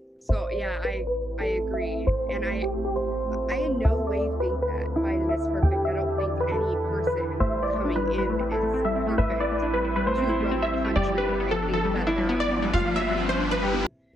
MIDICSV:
0, 0, Header, 1, 7, 480
1, 0, Start_track
1, 0, Key_signature, 0, "minor"
1, 0, Tempo, 444444
1, 314, Time_signature, 4, 2, 24, 8
1, 14976, End_track
2, 0, Start_track
2, 0, Title_t, "Supersaw synth"
2, 0, Program_c, 0, 81
2, 313, Note_on_c, 0, 76, 99
2, 479, Note_off_c, 0, 76, 0
2, 555, Note_on_c, 0, 74, 91
2, 802, Note_off_c, 0, 74, 0
2, 914, Note_on_c, 0, 71, 87
2, 1079, Note_off_c, 0, 71, 0
2, 1155, Note_on_c, 0, 71, 91
2, 1402, Note_off_c, 0, 71, 0
2, 1873, Note_on_c, 0, 76, 92
2, 2121, Note_off_c, 0, 76, 0
2, 2235, Note_on_c, 0, 72, 99
2, 2399, Note_off_c, 0, 72, 0
2, 2475, Note_on_c, 0, 72, 92
2, 2722, Note_off_c, 0, 72, 0
2, 2835, Note_on_c, 0, 67, 84
2, 2999, Note_off_c, 0, 67, 0
2, 3074, Note_on_c, 0, 67, 91
2, 3322, Note_off_c, 0, 67, 0
2, 3795, Note_on_c, 0, 72, 92
2, 4042, Note_off_c, 0, 72, 0
2, 4154, Note_on_c, 0, 76, 100
2, 4319, Note_off_c, 0, 76, 0
2, 4395, Note_on_c, 0, 74, 93
2, 4642, Note_off_c, 0, 74, 0
2, 4754, Note_on_c, 0, 71, 86
2, 4919, Note_off_c, 0, 71, 0
2, 4994, Note_on_c, 0, 71, 90
2, 5241, Note_off_c, 0, 71, 0
2, 5715, Note_on_c, 0, 76, 95
2, 5962, Note_off_c, 0, 76, 0
2, 6075, Note_on_c, 0, 79, 97
2, 6240, Note_off_c, 0, 79, 0
2, 6317, Note_on_c, 0, 76, 94
2, 6563, Note_off_c, 0, 76, 0
2, 6676, Note_on_c, 0, 74, 90
2, 6840, Note_off_c, 0, 74, 0
2, 6916, Note_on_c, 0, 71, 93
2, 7163, Note_off_c, 0, 71, 0
2, 7635, Note_on_c, 0, 71, 97
2, 7882, Note_off_c, 0, 71, 0
2, 7995, Note_on_c, 0, 76, 100
2, 8160, Note_off_c, 0, 76, 0
2, 8236, Note_on_c, 0, 74, 96
2, 8482, Note_off_c, 0, 74, 0
2, 8594, Note_on_c, 0, 71, 90
2, 8759, Note_off_c, 0, 71, 0
2, 8836, Note_on_c, 0, 71, 91
2, 9082, Note_off_c, 0, 71, 0
2, 9555, Note_on_c, 0, 76, 98
2, 9802, Note_off_c, 0, 76, 0
2, 9915, Note_on_c, 0, 76, 99
2, 10080, Note_off_c, 0, 76, 0
2, 10156, Note_on_c, 0, 74, 95
2, 10402, Note_off_c, 0, 74, 0
2, 10515, Note_on_c, 0, 71, 89
2, 10679, Note_off_c, 0, 71, 0
2, 10756, Note_on_c, 0, 71, 95
2, 11002, Note_off_c, 0, 71, 0
2, 11474, Note_on_c, 0, 76, 91
2, 11722, Note_off_c, 0, 76, 0
2, 11833, Note_on_c, 0, 74, 97
2, 11999, Note_off_c, 0, 74, 0
2, 12073, Note_on_c, 0, 71, 95
2, 12321, Note_off_c, 0, 71, 0
2, 12433, Note_on_c, 0, 69, 84
2, 12599, Note_off_c, 0, 69, 0
2, 12673, Note_on_c, 0, 69, 90
2, 12921, Note_off_c, 0, 69, 0
2, 13392, Note_on_c, 0, 74, 97
2, 13641, Note_off_c, 0, 74, 0
2, 13755, Note_on_c, 0, 77, 99
2, 13919, Note_off_c, 0, 77, 0
2, 13995, Note_on_c, 0, 76, 94
2, 14242, Note_off_c, 0, 76, 0
2, 14355, Note_on_c, 0, 72, 90
2, 14519, Note_off_c, 0, 72, 0
2, 14595, Note_on_c, 0, 71, 92
2, 14842, Note_off_c, 0, 71, 0
2, 14976, End_track
3, 0, Start_track
3, 0, Title_t, "Grand piano"
3, 0, Program_c, 1, 0
3, 314, Note_on_c, 1, 72, 92
3, 770, Note_off_c, 1, 72, 0
3, 1514, Note_on_c, 1, 69, 85
3, 2138, Note_off_c, 1, 69, 0
3, 2233, Note_on_c, 1, 72, 87
3, 3098, Note_off_c, 1, 72, 0
3, 3194, Note_on_c, 1, 72, 84
3, 4058, Note_off_c, 1, 72, 0
3, 4154, Note_on_c, 1, 69, 90
3, 4610, Note_off_c, 1, 69, 0
3, 5354, Note_on_c, 1, 64, 85
3, 5978, Note_off_c, 1, 64, 0
3, 6073, Note_on_c, 1, 67, 86
3, 6938, Note_off_c, 1, 67, 0
3, 7034, Note_on_c, 1, 69, 86
3, 7898, Note_off_c, 1, 69, 0
3, 7994, Note_on_c, 1, 72, 91
3, 8450, Note_off_c, 1, 72, 0
3, 9194, Note_on_c, 1, 69, 85
3, 9818, Note_off_c, 1, 69, 0
3, 9913, Note_on_c, 1, 71, 86
3, 10778, Note_off_c, 1, 71, 0
3, 10873, Note_on_c, 1, 72, 86
3, 11738, Note_off_c, 1, 72, 0
3, 11833, Note_on_c, 1, 67, 90
3, 12290, Note_off_c, 1, 67, 0
3, 13033, Note_on_c, 1, 64, 87
3, 13658, Note_off_c, 1, 64, 0
3, 13753, Note_on_c, 1, 65, 91
3, 14617, Note_off_c, 1, 65, 0
3, 14712, Note_on_c, 1, 67, 87
3, 14976, Note_off_c, 1, 67, 0
3, 14976, End_track
4, 0, Start_track
4, 0, Title_t, "Ambient pad"
4, 0, Program_c, 2, 92
4, 313, Note_on_c, 2, 60, 71
4, 313, Note_on_c, 2, 64, 88
4, 314, Note_on_c, 2, 57, 82
4, 2214, Note_off_c, 2, 64, 0
4, 2215, Note_off_c, 2, 60, 0
4, 2233, Note_on_c, 2, 65, 90
4, 2234, Note_on_c, 2, 60, 77
4, 4116, Note_off_c, 2, 57, 0
4, 4135, Note_off_c, 2, 60, 0
4, 4135, Note_off_c, 2, 65, 0
4, 4154, Note_on_c, 2, 50, 82
4, 4155, Note_on_c, 2, 62, 75
4, 4155, Note_on_c, 2, 64, 74
4, 4155, Note_on_c, 2, 69, 88
4, 6055, Note_off_c, 2, 50, 0
4, 6055, Note_off_c, 2, 62, 0
4, 6055, Note_off_c, 2, 69, 0
4, 6075, Note_on_c, 2, 67, 73
4, 6075, Note_on_c, 2, 71, 89
4, 6076, Note_on_c, 2, 52, 84
4, 7956, Note_off_c, 2, 64, 0
4, 7975, Note_off_c, 2, 67, 0
4, 7975, Note_off_c, 2, 71, 0
4, 7976, Note_off_c, 2, 52, 0
4, 7995, Note_on_c, 2, 60, 74
4, 7995, Note_on_c, 2, 64, 89
4, 7996, Note_on_c, 2, 57, 81
4, 11797, Note_off_c, 2, 57, 0
4, 11797, Note_off_c, 2, 60, 0
4, 11797, Note_off_c, 2, 64, 0
4, 11834, Note_on_c, 2, 62, 75
4, 11834, Note_on_c, 2, 71, 93
4, 11835, Note_on_c, 2, 53, 76
4, 11835, Note_on_c, 2, 55, 82
4, 14976, Note_off_c, 2, 53, 0
4, 14976, Note_off_c, 2, 55, 0
4, 14976, Note_off_c, 2, 62, 0
4, 14976, Note_off_c, 2, 71, 0
4, 14976, End_track
5, 0, Start_track
5, 0, Title_t, "Synth pluck"
5, 0, Program_c, 3, 84
5, 7995, Note_on_c, 3, 57, 100
5, 8023, Note_off_c, 3, 57, 0
5, 8116, Note_on_c, 3, 55, 73
5, 8162, Note_off_c, 3, 55, 0
5, 8236, Note_on_c, 3, 64, 72
5, 8305, Note_off_c, 3, 64, 0
5, 8356, Note_on_c, 3, 57, 69
5, 8425, Note_off_c, 3, 57, 0
5, 8476, Note_on_c, 3, 62, 79
5, 8545, Note_off_c, 3, 62, 0
5, 8596, Note_on_c, 3, 55, 72
5, 8665, Note_off_c, 3, 55, 0
5, 8716, Note_on_c, 3, 64, 73
5, 8761, Note_off_c, 3, 64, 0
5, 8836, Note_on_c, 3, 55, 74
5, 8882, Note_off_c, 3, 55, 0
5, 8956, Note_on_c, 3, 57, 81
5, 9002, Note_off_c, 3, 57, 0
5, 9075, Note_on_c, 3, 60, 75
5, 9121, Note_off_c, 3, 60, 0
5, 9196, Note_on_c, 3, 64, 96
5, 9242, Note_off_c, 3, 64, 0
5, 9316, Note_on_c, 3, 57, 77
5, 9385, Note_off_c, 3, 57, 0
5, 9436, Note_on_c, 3, 60, 96
5, 9505, Note_off_c, 3, 60, 0
5, 9556, Note_on_c, 3, 55, 74
5, 9625, Note_off_c, 3, 55, 0
5, 9675, Note_on_c, 3, 60, 76
5, 9745, Note_off_c, 3, 60, 0
5, 9796, Note_on_c, 3, 57, 95
5, 9841, Note_off_c, 3, 57, 0
5, 9915, Note_on_c, 3, 57, 97
5, 9943, Note_off_c, 3, 57, 0
5, 10035, Note_on_c, 3, 55, 75
5, 10081, Note_off_c, 3, 55, 0
5, 10155, Note_on_c, 3, 64, 73
5, 10224, Note_off_c, 3, 64, 0
5, 10275, Note_on_c, 3, 57, 73
5, 10344, Note_off_c, 3, 57, 0
5, 10395, Note_on_c, 3, 62, 82
5, 10464, Note_off_c, 3, 62, 0
5, 10515, Note_on_c, 3, 55, 74
5, 10584, Note_off_c, 3, 55, 0
5, 10635, Note_on_c, 3, 64, 74
5, 10681, Note_off_c, 3, 64, 0
5, 10755, Note_on_c, 3, 55, 78
5, 10801, Note_off_c, 3, 55, 0
5, 10875, Note_on_c, 3, 57, 81
5, 10921, Note_off_c, 3, 57, 0
5, 10995, Note_on_c, 3, 60, 79
5, 11041, Note_off_c, 3, 60, 0
5, 11115, Note_on_c, 3, 64, 100
5, 11161, Note_off_c, 3, 64, 0
5, 11235, Note_on_c, 3, 57, 76
5, 11305, Note_off_c, 3, 57, 0
5, 11354, Note_on_c, 3, 60, 100
5, 11424, Note_off_c, 3, 60, 0
5, 11474, Note_on_c, 3, 55, 76
5, 11544, Note_off_c, 3, 55, 0
5, 11595, Note_on_c, 3, 60, 74
5, 11664, Note_off_c, 3, 60, 0
5, 11714, Note_on_c, 3, 57, 96
5, 11760, Note_off_c, 3, 57, 0
5, 11834, Note_on_c, 3, 55, 97
5, 11862, Note_off_c, 3, 55, 0
5, 11954, Note_on_c, 3, 53, 76
5, 12001, Note_off_c, 3, 53, 0
5, 12074, Note_on_c, 3, 62, 72
5, 12144, Note_off_c, 3, 62, 0
5, 12194, Note_on_c, 3, 55, 72
5, 12264, Note_off_c, 3, 55, 0
5, 12313, Note_on_c, 3, 59, 83
5, 12384, Note_off_c, 3, 59, 0
5, 12434, Note_on_c, 3, 53, 77
5, 12504, Note_off_c, 3, 53, 0
5, 12554, Note_on_c, 3, 62, 74
5, 12600, Note_off_c, 3, 62, 0
5, 12673, Note_on_c, 3, 53, 75
5, 12720, Note_off_c, 3, 53, 0
5, 12793, Note_on_c, 3, 55, 80
5, 12840, Note_off_c, 3, 55, 0
5, 12913, Note_on_c, 3, 59, 76
5, 12960, Note_off_c, 3, 59, 0
5, 13034, Note_on_c, 3, 62, 98
5, 13081, Note_off_c, 3, 62, 0
5, 13153, Note_on_c, 3, 55, 78
5, 13224, Note_off_c, 3, 55, 0
5, 13273, Note_on_c, 3, 59, 100
5, 13344, Note_off_c, 3, 59, 0
5, 13393, Note_on_c, 3, 53, 73
5, 13464, Note_off_c, 3, 53, 0
5, 13513, Note_on_c, 3, 59, 77
5, 13584, Note_off_c, 3, 59, 0
5, 13634, Note_on_c, 3, 55, 94
5, 13681, Note_off_c, 3, 55, 0
5, 13753, Note_on_c, 3, 55, 99
5, 13782, Note_off_c, 3, 55, 0
5, 13873, Note_on_c, 3, 53, 75
5, 13920, Note_off_c, 3, 53, 0
5, 13994, Note_on_c, 3, 62, 73
5, 14064, Note_off_c, 3, 62, 0
5, 14114, Note_on_c, 3, 55, 72
5, 14184, Note_off_c, 3, 55, 0
5, 14235, Note_on_c, 3, 59, 81
5, 14304, Note_off_c, 3, 59, 0
5, 14354, Note_on_c, 3, 53, 73
5, 14424, Note_off_c, 3, 53, 0
5, 14474, Note_on_c, 3, 62, 77
5, 14521, Note_off_c, 3, 62, 0
5, 14594, Note_on_c, 3, 53, 75
5, 14641, Note_off_c, 3, 53, 0
5, 14715, Note_on_c, 3, 55, 81
5, 14761, Note_off_c, 3, 55, 0
5, 14834, Note_on_c, 3, 59, 75
5, 14881, Note_off_c, 3, 59, 0
5, 14976, End_track
6, 0, Start_track
6, 0, Title_t, "Analog synth bass"
6, 0, Program_c, 4, 38
6, 314, Note_on_c, 4, 33, 78
6, 2210, Note_off_c, 4, 33, 0
6, 2233, Note_on_c, 4, 33, 84
6, 4130, Note_off_c, 4, 33, 0
6, 4153, Note_on_c, 4, 38, 83
6, 6050, Note_off_c, 4, 38, 0
6, 6075, Note_on_c, 4, 40, 83
6, 7971, Note_off_c, 4, 40, 0
6, 7994, Note_on_c, 4, 33, 85
6, 9890, Note_off_c, 4, 33, 0
6, 9914, Note_on_c, 4, 33, 80
6, 11810, Note_off_c, 4, 33, 0
6, 11833, Note_on_c, 4, 31, 85
6, 13730, Note_off_c, 4, 31, 0
6, 13753, Note_on_c, 4, 31, 82
6, 14976, Note_off_c, 4, 31, 0
6, 14976, End_track
7, 0, Start_track
7, 0, Title_t, "Riser"
7, 0, Program_c, 5, 103
7, 11833, Note_on_c, 5, 60, 71
7, 14976, Note_off_c, 5, 60, 0
7, 14976, End_track
0, 0, End_of_file